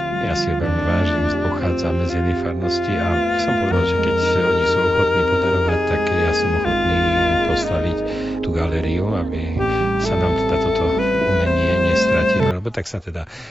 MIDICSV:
0, 0, Header, 1, 3, 480
1, 0, Start_track
1, 0, Tempo, 1005025
1, 289, Time_signature, 3, 2, 24, 8
1, 1251, Tempo, 1083032
1, 1731, Tempo, 1001669
1, 2211, Tempo, 970874
1, 4611, Tempo, 946372
1, 6107, End_track
2, 0, Start_track
2, 0, Title_t, "Alto saxophone"
2, 0, Program_c, 0, 65
2, 0, Note_on_c, 0, 65, 57
2, 283, Note_off_c, 0, 65, 0
2, 286, Note_on_c, 0, 62, 59
2, 764, Note_on_c, 0, 60, 48
2, 771, Note_off_c, 0, 62, 0
2, 1002, Note_on_c, 0, 65, 54
2, 1009, Note_off_c, 0, 60, 0
2, 1163, Note_off_c, 0, 65, 0
2, 1256, Note_on_c, 0, 65, 63
2, 1738, Note_on_c, 0, 70, 73
2, 1745, Note_off_c, 0, 65, 0
2, 2697, Note_on_c, 0, 68, 70
2, 2704, Note_off_c, 0, 70, 0
2, 3173, Note_on_c, 0, 65, 73
2, 3180, Note_off_c, 0, 68, 0
2, 3662, Note_on_c, 0, 63, 55
2, 3669, Note_off_c, 0, 65, 0
2, 3898, Note_off_c, 0, 63, 0
2, 4616, Note_on_c, 0, 67, 68
2, 4861, Note_on_c, 0, 69, 66
2, 4868, Note_off_c, 0, 67, 0
2, 5338, Note_on_c, 0, 71, 72
2, 5345, Note_off_c, 0, 69, 0
2, 5573, Note_off_c, 0, 71, 0
2, 5576, Note_on_c, 0, 72, 75
2, 6052, Note_on_c, 0, 69, 77
2, 6059, Note_off_c, 0, 72, 0
2, 6107, Note_off_c, 0, 69, 0
2, 6107, End_track
3, 0, Start_track
3, 0, Title_t, "Grand piano"
3, 0, Program_c, 1, 0
3, 0, Control_c, 1, 64, 127
3, 0, Note_on_c, 1, 38, 39
3, 0, Note_on_c, 1, 53, 31
3, 0, Note_on_c, 1, 60, 34
3, 0, Note_on_c, 1, 64, 34
3, 0, Note_on_c, 1, 67, 35
3, 55, Note_on_c, 1, 55, 28
3, 121, Note_off_c, 1, 53, 0
3, 170, Note_on_c, 1, 53, 33
3, 172, Note_off_c, 1, 55, 0
3, 270, Note_off_c, 1, 38, 0
3, 289, Note_off_c, 1, 53, 0
3, 290, Note_on_c, 1, 41, 39
3, 295, Control_c, 1, 64, 0
3, 297, Note_off_c, 1, 60, 0
3, 297, Note_off_c, 1, 64, 0
3, 299, Note_off_c, 1, 67, 0
3, 371, Control_c, 1, 64, 127
3, 407, Note_on_c, 1, 57, 31
3, 525, Note_on_c, 1, 65, 37
3, 598, Note_off_c, 1, 57, 0
3, 639, Note_on_c, 1, 67, 35
3, 718, Note_off_c, 1, 65, 0
3, 767, Note_on_c, 1, 65, 36
3, 836, Note_off_c, 1, 67, 0
3, 887, Note_on_c, 1, 67, 36
3, 961, Note_off_c, 1, 65, 0
3, 1010, Note_on_c, 1, 60, 35
3, 1081, Note_off_c, 1, 67, 0
3, 1129, Note_on_c, 1, 67, 35
3, 1204, Note_off_c, 1, 60, 0
3, 1251, Note_on_c, 1, 65, 36
3, 1321, Note_off_c, 1, 67, 0
3, 1370, Note_on_c, 1, 57, 34
3, 1440, Note_off_c, 1, 65, 0
3, 1491, Note_on_c, 1, 59, 32
3, 1565, Note_off_c, 1, 57, 0
3, 1612, Note_on_c, 1, 57, 35
3, 1613, Note_off_c, 1, 59, 0
3, 1715, Note_off_c, 1, 41, 0
3, 1731, Note_off_c, 1, 57, 0
3, 1732, Note_on_c, 1, 41, 42
3, 1740, Control_c, 1, 64, 0
3, 1831, Control_c, 1, 64, 127
3, 1862, Note_on_c, 1, 56, 36
3, 1978, Note_on_c, 1, 63, 37
3, 2050, Note_off_c, 1, 56, 0
3, 2093, Note_on_c, 1, 67, 37
3, 2166, Note_off_c, 1, 63, 0
3, 2206, Note_on_c, 1, 63, 40
3, 2284, Note_off_c, 1, 67, 0
3, 2331, Note_on_c, 1, 67, 40
3, 2403, Note_off_c, 1, 63, 0
3, 2448, Note_on_c, 1, 60, 41
3, 2526, Note_off_c, 1, 67, 0
3, 2568, Note_on_c, 1, 67, 41
3, 2644, Note_off_c, 1, 60, 0
3, 2690, Note_on_c, 1, 63, 42
3, 2763, Note_off_c, 1, 67, 0
3, 2813, Note_on_c, 1, 56, 37
3, 2884, Note_off_c, 1, 63, 0
3, 2940, Note_on_c, 1, 58, 34
3, 3006, Note_off_c, 1, 56, 0
3, 3057, Note_off_c, 1, 58, 0
3, 3061, Note_on_c, 1, 56, 36
3, 3156, Note_off_c, 1, 41, 0
3, 3177, Note_on_c, 1, 32, 47
3, 3179, Note_off_c, 1, 56, 0
3, 3184, Control_c, 1, 64, 0
3, 3260, Control_c, 1, 64, 127
3, 3301, Note_on_c, 1, 58, 38
3, 3425, Note_on_c, 1, 63, 39
3, 3493, Note_off_c, 1, 58, 0
3, 3536, Note_on_c, 1, 68, 44
3, 3614, Note_off_c, 1, 63, 0
3, 3655, Note_on_c, 1, 63, 43
3, 3728, Note_off_c, 1, 68, 0
3, 3773, Note_on_c, 1, 68, 41
3, 3847, Note_off_c, 1, 63, 0
3, 3889, Note_on_c, 1, 60, 41
3, 3966, Note_off_c, 1, 68, 0
3, 4010, Note_on_c, 1, 68, 42
3, 4084, Note_off_c, 1, 60, 0
3, 4136, Note_on_c, 1, 63, 42
3, 4204, Note_off_c, 1, 68, 0
3, 4252, Note_on_c, 1, 58, 38
3, 4327, Note_off_c, 1, 63, 0
3, 4376, Note_on_c, 1, 60, 37
3, 4445, Note_off_c, 1, 58, 0
3, 4492, Note_on_c, 1, 58, 40
3, 4495, Note_off_c, 1, 60, 0
3, 4593, Note_off_c, 1, 32, 0
3, 4612, Note_off_c, 1, 58, 0
3, 4612, Note_on_c, 1, 33, 49
3, 4620, Control_c, 1, 64, 0
3, 4697, Control_c, 1, 64, 127
3, 4736, Note_on_c, 1, 55, 39
3, 4852, Note_on_c, 1, 64, 42
3, 4928, Note_off_c, 1, 55, 0
3, 4971, Note_on_c, 1, 60, 43
3, 5045, Note_off_c, 1, 64, 0
3, 5089, Note_on_c, 1, 64, 42
3, 5165, Note_off_c, 1, 60, 0
3, 5207, Note_on_c, 1, 60, 41
3, 5284, Note_off_c, 1, 64, 0
3, 5323, Note_on_c, 1, 55, 41
3, 5402, Note_off_c, 1, 60, 0
3, 5449, Note_on_c, 1, 64, 41
3, 5520, Note_off_c, 1, 55, 0
3, 5573, Note_on_c, 1, 60, 43
3, 5642, Note_off_c, 1, 64, 0
3, 5693, Note_on_c, 1, 55, 38
3, 5764, Note_off_c, 1, 60, 0
3, 5808, Note_on_c, 1, 57, 37
3, 5884, Note_off_c, 1, 55, 0
3, 5930, Note_off_c, 1, 57, 0
3, 5931, Note_on_c, 1, 55, 39
3, 6032, Note_off_c, 1, 33, 0
3, 6051, Note_on_c, 1, 36, 50
3, 6052, Note_off_c, 1, 55, 0
3, 6061, Control_c, 1, 64, 0
3, 6107, Note_off_c, 1, 36, 0
3, 6107, End_track
0, 0, End_of_file